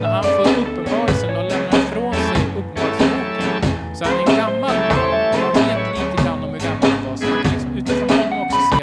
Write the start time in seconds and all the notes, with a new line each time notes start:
Already playing: A2 D3 A3
0.04 E5
0.21 F#2 D3 A3 D5, snare, closed hi-hat
0.43 D2 D3 B3 B4, snare, closed hi-hat
0.65 A4
0.84 B1 D3 B3 C#5, snare, closed hi-hat
1.07 A1 A2 E3 B4, kick, snare, closed hi-hat
1.29 C#5
1.47 C#2 A2 E3, snare, closed hi-hat
1.70 C#2 A2 F#3, snare, closed hi-hat
2.11 E2 A2 F#3 A3 C#4 E4 G4 A4, snare, closed hi-hat
2.33 F#2 A2 E3, kick, snare, closed hi-hat
2.76 G2 A2 E3 A3 C#4 E4 G4 A4, snare, closed hi-hat
2.98 E2 A2 F#3, snare, closed hi-hat
3.39 E2 A2 F#3, snare, closed hi-hat
3.61 E2 A2 E3, kick, snare, closed hi-hat
4.03 D2 A2 E3 C5, snare, closed hi-hat
4.25 A1 A2 F#3 E5, snare, closed hi-hat
4.48 C5
4.67 C#2 A2 F#3 A3 C#4 E4 G4 A4 E5, snare, closed hi-hat
4.90 E2 A2 E3 C5, kick, snare, closed hi-hat
5.12 E5
5.31 C#2 A2 E3 C5, snare, closed hi-hat
5.53 A1 A2 F#3 A3 C#4 E4 G4 B4 E5, snare, closed hi-hat
5.77 C#5
5.94 D2 A2 F#3, snare, closed hi-hat
6.17 E1 E2 B2, kick, snare, closed hi-hat
6.58 G#1 E2 B2, snare, closed hi-hat
6.80 G#1 E2 C#3, snare, closed hi-hat
7.21 B1 E2 C#3 G#3 B3 D4 E4 G#4, snare, closed hi-hat
7.44 C#2 E2 B2, kick, snare, closed hi-hat
7.86 D2 E2 B2 B4, snare, closed hi-hat
8.08 B1 E2 C#3 E5, snare, closed hi-hat
8.32 F#5
8.49 B1 E2 C#3 B5, snare, closed hi-hat
8.72 B1 E2 B2 B5, kick, snare, closed hi-hat